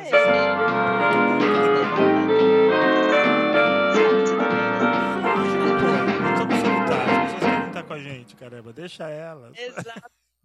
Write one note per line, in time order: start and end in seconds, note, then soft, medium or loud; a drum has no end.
0.12 0.51 A#3 medium
0.12 0.51 F4 medium
0.12 0.52 A4 medium
0.12 0.51 D5 loud
0.24 0.64 G1 medium
0.24 0.55 G2 soft
0.24 0.55 F3 soft
0.24 0.56 A#3 medium
0.24 0.56 C4 medium
0.24 1.11 A4 medium
0.24 1.10 A#4 medium
0.24 1.10 C5 medium
0.24 1.10 F5 medium
0.24 ride medium
0.56 0.68 F3 medium
0.56 0.68 A#3 medium
0.56 0.68 D4 medium
0.56 0.68 A4 medium
0.67 1.07 B1 medium
0.67 0.97 G2 medium
0.67 0.98 F3 medium
0.67 0.98 A3 medium
0.67 0.98 A#3 medium
0.67 0.99 C4 medium
0.67 0.96 D4 medium
0.67 0.97 A#4 medium
0.67 hi-hat pedal medium
0.67 ride medium
0.98 1.37 G#3 medium
0.98 1.37 D4 medium
0.98 1.37 F4 medium
0.98 1.37 A#4 medium
1.10 1.77 E1 medium
1.10 1.41 E3 soft
1.10 1.76 G#3 medium
1.10 1.41 G#3 soft
1.10 1.76 B3 medium
1.10 1.76 D4 medium
1.10 1.42 D4 soft
1.10 1.76 F4 medium
1.10 1.42 F4 soft
1.10 ride medium
1.39 1.82 F3 medium
1.39 1.82 B3 medium
1.39 1.81 D4 medium
1.39 1.83 G#4 medium
1.39 snare medium
1.39 ride medium
1.53 1.83 E3 medium
1.53 1.84 G#3 medium
1.53 1.84 D4 medium
1.53 1.84 F4 medium
1.53 hi-hat pedal medium
1.82 1.95 E2 medium
1.82 1.96 G#3 medium
1.82 1.96 B3 medium
1.82 1.96 D4 medium
1.82 1.96 F4 medium
1.82 snare soft
1.82 ride soft
1.96 2.77 A1 medium
1.96 2.26 A2 soft
1.96 2.23 D#3 medium
1.96 2.26 G3 soft
1.96 2.22 A3 medium
1.96 2.23 A3 medium
1.96 2.23 C4 medium
1.96 2.22 C4 medium
1.96 2.27 C4 soft
1.96 2.22 D#4 soft
1.96 2.27 D#4 soft
1.96 2.23 G4 medium
1.96 2.16 G4 medium
1.96 2.22 G4 medium
1.96 2.16 A4 medium
1.96 2.16 C5 medium
1.96 2.16 D#5 medium
1.96 ride medium
2.27 2.68 G3 medium
2.27 2.68 C4 medium
2.27 2.68 D#4 medium
2.27 2.68 A4 medium
2.39 2.69 A2 medium
2.39 2.69 G3 medium
2.39 2.69 C4 medium
2.39 2.69 D#4 medium
2.39 hi-hat pedal medium
2.39 ride medium
2.68 3.10 A3 medium
2.68 3.21 D#4 medium
2.68 3.10 D#4 medium
2.68 3.21 F#4 medium
2.68 3.10 F#4 medium
2.68 3.21 C5 medium
2.68 3.10 C5 loud
2.68 3.21 D#5 medium
2.81 3.48 D2 medium
2.81 3.11 D3 soft
2.81 3.12 F#3 soft
2.81 3.12 C4 soft
2.81 3.12 D#4 soft
2.81 ride medium
3.10 3.50 C4 medium
3.10 3.50 F#4 medium
3.10 3.50 A4 medium
3.10 3.50 D5 medium
3.23 3.53 D3 medium
3.23 3.54 F#3 medium
3.23 3.66 A3 medium
3.23 3.66 C4 soft
3.23 3.54 C4 medium
3.23 3.66 D#4 soft
3.23 3.54 D#4 medium
3.23 3.66 A4 medium
3.23 cross-stick medium
3.23 hi-hat pedal medium
3.23 ride medium
3.51 3.64 D2 medium
3.51 3.92 A#3 medium
3.51 3.92 F4 medium
3.51 3.92 A4 medium
3.51 3.92 D5 medium
3.51 ride soft
3.65 4.33 G1 medium
3.65 3.96 G2 soft
3.65 3.96 F3 soft
3.65 3.97 A#3 soft
3.65 3.97 C4 soft
3.65 ride medium
3.94 4.34 F3 medium
3.94 4.34 A#3 medium
3.94 4.34 D4 medium
3.94 4.03 F4 medium
3.94 4.03 A4 medium
3.94 4.34 A4 medium
3.94 4.04 A#4 medium
3.94 4.04 C5 medium
3.94 snare medium
3.94 ride medium
4.08 4.38 G2 medium
4.08 4.39 F3 medium
4.08 4.39 A#3 medium
4.08 4.39 C4 medium
4.08 hi-hat pedal medium
4.36 4.79 F3 medium
4.36 4.50 A#3 medium
4.36 4.50 C4 medium
4.36 4.78 D4 medium
4.36 4.50 F4 medium
4.36 4.78 A4 medium
4.36 4.50 A4 medium
4.36 4.79 A#4 medium
4.36 muted upright bass stroke soft
4.50 4.90 A#1 medium
4.50 4.81 G2 soft
4.50 4.81 F3 soft
4.50 4.82 A#3 soft
4.50 ride medium
4.54 4.82 C4 soft
4.79 5.10 F3 medium
4.79 4.92 A#3 medium
4.79 4.92 C4 medium
4.79 5.10 D4 medium
4.79 4.92 F4 medium
4.79 5.10 A4 medium
4.79 4.92 A4 medium
4.79 5.11 A#4 medium
4.91 5.32 F#1 medium
4.91 5.23 G2 medium
4.91 5.24 F3 medium
4.91 5.24 A#3 medium
4.91 5.24 C4 medium
4.91 cross-stick medium
4.91 hi-hat pedal medium
4.91 ride medium
5.14 5.23 F#4 medium
5.22 6.64 F3 medium
5.22 6.64 A#3 medium
5.22 6.64 D4 medium
5.22 5.31 F4 medium
5.22 6.64 G4 medium
5.22 5.31 A4 medium
5.22 5.31 A#4 medium
5.22 5.31 C5 medium
5.35 5.88 G1 medium
5.35 5.66 G2 soft
5.35 5.67 F3 soft
5.35 5.67 A#3 soft
5.35 5.67 C4 soft
5.35 ride medium
5.64 5.76 A#3 medium
5.64 5.77 C4 medium
5.64 5.77 F4 medium
5.64 5.77 A4 medium
5.78 6.09 G2 medium
5.78 6.09 F3 medium
5.78 6.10 A#3 medium
5.78 6.10 C4 medium
5.78 hi-hat pedal medium
5.92 6.05 A1 medium
5.92 snare soft
6.06 6.19 F#1 medium
6.06 snare medium
6.20 6.88 A#1 medium
6.20 6.51 G2 soft
6.20 6.52 F3 soft
6.20 6.52 A#3 soft
6.20 6.40 F4 medium
6.20 6.41 A4 medium
6.20 6.40 A#4 medium
6.20 6.40 C5 medium
6.20 floor tom medium
6.24 6.53 C4 soft
6.35 floor tom medium
6.49 6.62 A#3 medium
6.49 6.62 C4 medium
6.49 6.62 F4 medium
6.49 6.63 A4 medium
6.49 snare medium
6.63 6.94 G2 medium
6.63 6.94 F3 medium
6.63 6.94 A#3 medium
6.63 6.95 C4 medium
6.63 7.05 F4 medium
6.63 7.05 A4 medium
6.63 7.05 A#4 medium
6.63 7.05 C5 medium
6.63 snare soft
6.63 hi-hat pedal medium
6.92 7.05 F#1 medium
6.92 kick medium
6.92 crash medium
7.06 7.22 G1 medium
7.06 7.23 G2 medium
7.06 7.24 F3 medium
7.06 7.24 A#3 medium
7.06 7.24 C4 soft
7.06 7.24 C4 medium
7.06 7.19 F4 medium
7.06 7.24 F4 medium
7.06 7.19 A4 medium
7.06 7.25 A4 medium
7.06 7.19 A#4 medium
7.06 7.19 C5 medium
7.06 kick medium
7.06 snare medium
7.41 7.62 G1 medium
7.41 7.57 G2 medium
7.41 7.57 F3 medium
7.41 7.61 A#3 medium
7.41 7.58 A#3 medium
7.41 7.61 C4 soft
7.41 7.58 C4 medium
7.41 7.56 F4 medium
7.41 7.61 F4 medium
7.41 7.56 A4 medium
7.41 7.61 A4 medium
7.41 7.56 A#4 medium
7.41 7.56 C5 medium
7.41 kick medium
7.41 snare medium
7.41 crash medium